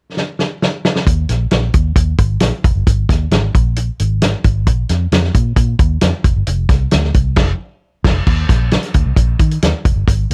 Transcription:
0.17 snare
0.39 snare
0.62 snare
0.85 snare
0.96 snare
1.07 fingered electric bass D#2, kick, closed hi-hat
1.29 fingered electric bass A#1, snare, closed hi-hat
1.51 fingered electric bass A#1, snare, closed hi-hat
1.74 fingered electric bass D#2, kick, closed hi-hat
1.96 fingered electric bass D#2, kick, closed hi-hat
2.18 fingered electric bass G#1, kick, closed hi-hat
2.40 fingered electric bass A#1, snare, closed hi-hat
2.64 fingered electric bass F1, kick, closed hi-hat
2.76 fingered electric bass G1
2.87 fingered electric bass G#1, kick, closed hi-hat
3.09 fingered electric bass D#2, kick, snare, closed hi-hat
3.31 fingered electric bass G#1, snare, closed hi-hat
3.55 fingered electric bass A#1, kick, closed hi-hat
3.76 closed hi-hat
3.99 fingered electric bass G#1, closed hi-hat
4.22 snare, closed hi-hat
4.44 fingered electric bass G#1, kick, closed hi-hat
4.67 fingered electric bass A#1, kick, closed hi-hat
4.89 fingered electric bass F2, snare, closed hi-hat
5.12 fingered electric bass F2, snare, closed hi-hat
5.24 snare
5.34 fingered electric bass A#2, kick, closed hi-hat
5.56 fingered electric bass A#2, kick, closed hi-hat
5.79 fingered electric bass D#2, kick, closed hi-hat
6.01 fingered electric bass F2, snare, closed hi-hat
6.24 fingered electric bass F1, kick, closed hi-hat
6.36 fingered electric bass G1
6.47 fingered electric bass F1, closed hi-hat
6.69 fingered electric bass C2, kick, snare, closed hi-hat
6.91 fingered electric bass D2, snare, closed hi-hat
7.04 snare
7.14 fingered electric bass C2, kick, closed hi-hat
7.36 fingered electric bass F1, kick, snare, crash
8.04 fingered electric bass F1, kick, snare, crash
8.27 fingered electric bass D#2, kick, crash
8.49 fingered electric bass A#1, kick, snare, closed hi-hat
8.71 snare, closed hi-hat
8.83 snare, closed hi-hat
8.94 fingered electric bass D2, kick, closed hi-hat
9.06 fingered electric bass C2
9.16 fingered electric bass A#1, kick, closed hi-hat
9.39 fingered electric bass D#3, kick, closed hi-hat
9.51 closed hi-hat
9.62 fingered electric bass D#2, snare, closed hi-hat
9.85 fingered electric bass F1, kick, closed hi-hat
9.96 fingered electric bass G1
10.08 fingered electric bass G#1, kick, closed hi-hat

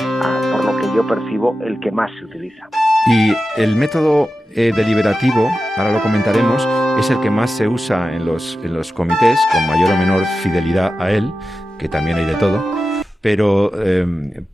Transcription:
Already playing: guzheng G3, hammered dulcimer C4 D4 E4 G4
0.00 guzheng C3, dizi C5, erhu C5
0.22 guzheng G3
0.42 guzheng C4
0.62 guzheng D4
0.83 guzheng G4
2.72 erhu A5, dizi A5
3.10 erhu G5, dizi G5
3.31 erhu E5, dizi E5
3.49 erhu D5, dizi D5
4.10 dizi D5
4.71 dizi E5, erhu E5
5.12 hammered dulcimer G4, dizi G5, erhu G5
5.29 erhu A5, dizi C6
5.34 hammered dulcimer A4, dizi A5
5.53 hammered dulcimer G4, erhu G5, dizi G5
5.62 dizi E5
5.69 dizi G5
5.95 hammered dulcimer E4, dizi E5, erhu E5
6.14 erhu D5, dizi D5
6.34 guzheng C3, hammered dulcimer C4, erhu C5, dizi C5
7.14 hammered dulcimer G4
9.09 hammered dulcimer A4, dizi A5, erhu A5
9.49 erhu G5
9.69 dizi A5, erhu A5
9.86 guzheng G3, hammered dulcimer G4, erhu G5
9.90 dizi G5
11.91 hammered dulcimer G4, dizi G5, erhu G5
12.13 erhu E5, dizi E5
12.32 hammered dulcimer D4, dizi D5, erhu D5
12.53 dizi C5, erhu C5
12.66 hammered dulcimer G4
12.72 hammered dulcimer E4, dizi E5, erhu E5

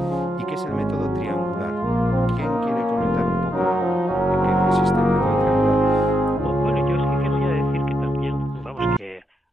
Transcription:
Already playing: trombone F3, trumpet D#4
0.11 french horn C#4, trumpet F4, cornet G#4
0.39 trombone F#3
0.68 tuba G#1, trombone G#3, trumpet C#4
0.98 trombone F#3
1.25 trombone F3, french horn C#4, trumpet F4, cornet G#4
1.54 trombone G#3
1.83 tuba A#1, trombone A#3
2.12 trombone C4
2.40 trombone A#3, french horn C#4, trumpet D#4, cornet A#4
2.68 trumpet C#4
2.97 tuba F1, trumpet F4
3.52 trombone F#3, french horn C#4, trumpet D#4, cornet A#4
3.81 trombone F3
4.08 tuba F#1, trombone F#3, trumpet C#4, french horn F#4, cornet A#4
4.38 trumpet C4
4.65 trumpet C#4, french horn F4
4.94 trombone A#3, trumpet D#4
5.21 tuba G#1, trombone C4, french horn D#4, cornet G#4
5.79 trumpet F4
6.08 trumpet D#4
6.38 tuba C#2, trombone C#4, trumpet F4, french horn F4, cornet G#4
8.79 tuba A#1, trombone C#3, trumpet F4, french horn F4, cornet A#5

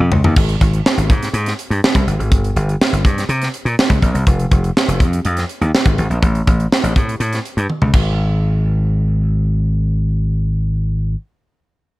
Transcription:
0.00 slap bass F2
0.12 slap bass C#2, floor tom
0.24 slap bass D#2, floor tom
0.36 slap bass G#1, kick, crash
0.49 closed hi-hat
0.61 slap bass G#1, kick, closed hi-hat
0.73 closed hi-hat
0.86 snare
0.97 slap bass G#1, closed hi-hat
1.10 slap bass G#2, kick, closed hi-hat
1.23 snare, closed hi-hat
1.33 slap bass G#2, closed hi-hat
1.46 snare, closed hi-hat
1.59 closed hi-hat
1.70 slap bass G2, closed hi-hat
1.84 snare
1.95 slap bass C2, kick, closed hi-hat
2.07 slap bass G1, closed hi-hat
2.19 slap bass G#1, closed hi-hat
2.32 slap bass G1, kick, closed hi-hat
2.44 closed hi-hat
2.56 slap bass G1, closed hi-hat
2.69 closed hi-hat
2.81 snare
2.93 slap bass G1, closed hi-hat
3.05 slap bass G2, kick, closed hi-hat
3.18 snare, closed hi-hat
3.29 slap bass C3, closed hi-hat
3.42 snare, closed hi-hat
3.54 closed hi-hat
3.65 slap bass A#2, closed hi-hat
3.79 snare
3.90 slap bass C#2, kick, closed hi-hat
4.02 slap bass A#1, kick, closed hi-hat
4.14 slap bass C2, closed hi-hat
4.27 slap bass F1, kick, closed hi-hat
4.39 closed hi-hat
4.51 slap bass F1, kick, closed hi-hat
4.64 closed hi-hat
4.77 snare
4.88 slap bass F1, closed hi-hat
5.00 slap bass F2, kick, closed hi-hat
5.13 closed hi-hat
5.25 slap bass F2, closed hi-hat
5.37 snare, closed hi-hat
5.49 closed hi-hat
5.61 slap bass D#2, closed hi-hat
5.75 snare
5.86 slap bass G#1, kick, closed hi-hat
5.98 slap bass G#1, closed hi-hat
6.10 slap bass A#1, closed hi-hat
6.22 slap bass A1, kick, closed hi-hat
6.35 closed hi-hat
6.47 slap bass A1, kick, closed hi-hat
6.60 closed hi-hat
6.72 snare
6.83 slap bass A1, closed hi-hat
6.96 slap bass A2, kick, closed hi-hat
7.09 closed hi-hat
7.20 slap bass A2, closed hi-hat
7.33 snare, closed hi-hat
7.45 closed hi-hat
7.57 slap bass G2, closed hi-hat
7.70 high tom
7.82 slap bass C#2, mid tom
7.94 slap bass G#1, kick, crash

